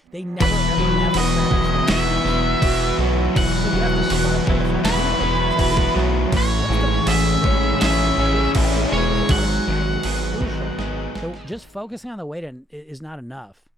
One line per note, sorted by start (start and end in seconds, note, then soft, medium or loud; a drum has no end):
0.40 0.70 E1 loud
0.40 2.25 E2 medium
0.40 1.13 E3 medium
0.40 2.63 E3 medium
0.40 1.17 B4 medium
0.40 kick loud
0.40 crash medium
0.77 1.07 E1 medium
0.77 1.52 F#3 medium
0.77 2.62 F#3 medium
1.14 1.45 E1 medium
1.14 3.01 E3 medium
1.14 1.89 B3 medium
1.14 1.89 F#4 medium
1.14 1.91 D#5 loud
1.14 crash medium
1.51 1.81 E1 loud
1.51 3.00 F#3 medium
1.51 2.23 B3 medium
1.51 2.27 E4 medium
1.51 kick medium
1.87 2.18 E1 medium
1.87 3.74 B3 medium
1.87 2.61 E4 medium
1.87 3.74 F#4 medium
1.87 snare loud
1.87 crash medium
1.91 2.97 E5 medium
2.24 2.55 E1 medium
2.24 4.10 B3 medium
2.24 4.15 E4 medium
2.24 4.52 E4 medium
2.62 2.92 E1 medium
2.62 3.38 E3 medium
2.62 4.83 E4 medium
2.62 4.49 F#4 medium
2.62 kick medium
2.62 crash medium
2.98 3.29 B1 medium
2.98 3.72 F#3 medium
2.98 3.74 F#3 medium
2.98 4.85 B3 medium
3.35 3.66 E1 loud
3.35 5.23 E2 medium
3.35 4.09 E3 medium
3.35 4.44 F#5 loud
3.35 kick loud
3.35 crash medium
3.39 5.23 E3 medium
3.73 4.03 E1 medium
3.73 5.58 F#3 medium
3.73 4.47 F#3 medium
4.10 4.40 E1 medium
4.10 5.95 E3 medium
4.10 4.83 B3 medium
4.10 4.85 F#4 medium
4.10 crash medium
4.46 4.77 E1 medium
4.46 5.96 F#3 medium
4.46 5.19 B3 medium
4.46 5.21 E4 medium
4.46 kick medium
4.84 5.14 E1 medium
4.84 6.33 B3 medium
4.84 5.56 E4 medium
4.84 6.33 F#4 medium
4.84 5.92 B4 loud
4.84 snare loud
4.84 crash medium
5.20 5.51 E1 medium
5.20 6.32 B3 medium
5.20 6.33 E4 medium
5.57 5.88 E1 medium
5.57 6.33 E3 medium
5.57 6.32 E4 medium
5.57 6.33 F#4 medium
5.57 kick medium
5.57 crash medium
5.77 kick medium
5.95 6.26 B1 medium
5.95 6.32 F#3 medium
5.95 6.33 F#3 medium
5.95 6.33 B3 medium
5.95 snare soft
6.32 6.62 A1 loud
6.32 8.18 A2 medium
6.32 8.19 A2 medium
6.32 8.19 E3 medium
6.32 kick loud
6.32 crash medium
6.37 7.11 C#5 medium
6.69 7.00 A1 medium
6.69 7.05 E3 medium
6.69 7.44 G#3 medium
7.06 7.37 A1 medium
7.06 8.92 E3 medium
7.06 7.81 C#4 medium
7.06 7.82 G#4 medium
7.06 7.79 E5 loud
7.06 crash medium
7.44 7.74 A1 medium
7.44 8.92 G#3 medium
7.44 8.17 C#4 medium
7.44 8.18 C#4 medium
7.44 kick medium
7.80 8.12 A1 medium
7.80 9.30 C#4 medium
7.80 8.54 E4 medium
7.80 9.34 G#4 medium
7.80 8.51 E5 loud
7.80 snare loud
7.80 crash medium
8.18 8.48 A1 medium
8.18 9.30 C#4 medium
8.18 9.72 G#4 medium
8.55 8.85 A1 medium
8.55 9.30 E3 medium
8.55 9.29 E4 medium
8.55 9.30 E4 medium
8.55 kick medium
8.55 crash medium
8.92 9.22 E1 medium
8.92 11.89 G#3 medium
8.92 9.68 G#3 medium
8.92 9.31 C#5 medium
9.29 9.60 G#1 medium
9.29 11.15 G#2 medium
9.29 11.16 F#3 medium
9.29 11.48 F#5 loud
9.29 kick loud
9.29 crash medium
9.67 9.97 G#1 medium
9.67 10.02 D#3 medium
9.67 10.41 F#3 medium
10.03 10.34 G#1 medium
10.03 11.89 D#3 medium
10.03 10.79 B3 medium
10.03 10.77 G#4 medium
10.03 crash medium
10.41 10.71 G#1 medium
10.41 11.89 F#3 medium
10.41 11.14 B3 medium
10.41 11.15 D#4 medium
10.41 kick medium
10.78 11.08 G#1 medium
10.78 12.27 B3 medium
10.78 11.52 D#4 medium
10.78 12.26 G#4 medium
10.78 snare medium
11.15 11.45 G#1 medium
11.15 12.26 B3 medium
11.15 12.27 D#4 medium
11.15 12.27 G#4 medium
11.15 snare medium
11.34 snare medium
11.52 11.82 G#1 medium
11.52 12.27 F#3 medium
11.52 12.26 D#4 medium
11.52 12.27 D#4 medium
11.52 kick medium
11.52 snare medium
11.89 12.20 G#2 medium
11.89 12.26 F#3 medium
11.89 12.27 B3 medium
11.89 snare loud
12.08 snare medium